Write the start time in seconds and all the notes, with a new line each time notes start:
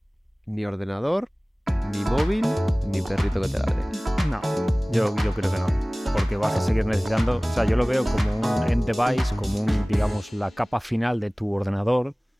1.67 F#2 A3 C#4 E4 F#4 A4 G#5, kick, closed hi-hat, tambourine
1.82 closed hi-hat, tambourine
1.93 open hi-hat
2.06 F#1 E4 F#4 A4, closed hi-hat, tambourine
2.18 kick, clap, closed hi-hat
2.31 muted clean electric guitar stroke, closed hi-hat, tambourine
2.42 D#3 A3 C#4 E4 F#4 A4 G#5, open hi-hat
2.57 F#2, closed hi-hat, tambourine
2.68 kick, closed hi-hat, tambourine
2.81 closed hi-hat, tambourine
2.93 F#2, open hi-hat
3.06 F#1, muted clean electric guitar stroke, closed hi-hat, tambourine
3.18 F#1 E4 F#4 A4, kick, clap, closed hi-hat
3.32 E2, closed hi-hat, tambourine
3.43 C#2, muted clean electric guitar stroke, open hi-hat
3.57 C#2, closed hi-hat, tambourine
3.68 A3 C#4 E4 F#4 A4 G#5, kick, closed hi-hat, tambourine
3.82 closed hi-hat, tambourine
3.94 open hi-hat
4.06 F#1 E4 F#4 A4, closed hi-hat, tambourine
4.18 kick, clap, closed hi-hat
4.31 muted clean electric guitar stroke, closed hi-hat, tambourine
4.43 D#3 A3 C#4 E4 F#4 A4 G#5, open hi-hat
4.57 F#2, closed hi-hat, tambourine
4.68 kick, closed hi-hat, tambourine
4.82 closed hi-hat, tambourine
4.93 B2, open hi-hat
5.06 muted clean electric guitar stroke, closed hi-hat, tambourine
5.17 E4 F#4 A4, kick, clap, closed hi-hat, tambourine
5.32 closed hi-hat, tambourine
5.42 F#2 C#4 D#4 A4, open hi-hat
5.56 F#2, closed hi-hat, tambourine
5.68 F#2 A3 C#4 D#4 F#4, kick, closed hi-hat, tambourine
5.81 closed hi-hat, tambourine
5.93 open hi-hat
6.06 F#1 C#4 D#4 A4, closed hi-hat, tambourine
6.18 kick, clap, closed hi-hat
6.31 muted clean electric guitar stroke, closed hi-hat, tambourine
6.42 D#3 A3 C#4 D#4 F#4 A4, open hi-hat
6.56 F#2, closed hi-hat, tambourine
6.68 kick, closed hi-hat, tambourine
6.81 closed hi-hat, tambourine
6.93 F#2, open hi-hat
7.06 F#1, muted clean electric guitar stroke, closed hi-hat, tambourine
7.18 F#1 C#4 D#4 A4, kick, clap, closed hi-hat
7.31 F#2, closed hi-hat, tambourine
7.43 E2 D#4 E4 G#4, open hi-hat
7.56 B1, closed hi-hat, tambourine
7.67 G#3 B3 F#4 D#5, kick, closed hi-hat, tambourine
7.81 open hi-hat, tambourine
7.93 open hi-hat
8.06 E1 D#4 E4 G#4, closed hi-hat, tambourine
8.18 kick, clap, closed hi-hat
8.31 muted clean electric guitar stroke, closed hi-hat, tambourine
8.42 C#3 G#3 B3 D#4 E4 F#4 B4 D#5, open hi-hat
8.56 E2, closed hi-hat, tambourine
8.68 kick, closed hi-hat, tambourine
8.82 closed hi-hat, tambourine
8.93 open hi-hat
9.06 C#3, muted clean electric guitar stroke, closed hi-hat, tambourine
9.18 D#4 E4 F#4, kick, clap, closed hi-hat
9.31 G#2, closed hi-hat, tambourine
9.43 B1, muted clean electric guitar stroke, open hi-hat
9.57 closed hi-hat, tambourine
9.67 F#2 A3 C#4 E4 F#4 G#4 A4, kick, snare
9.92 F#2 A3 C#4 E4 F#4 G#4 A4, kick, crash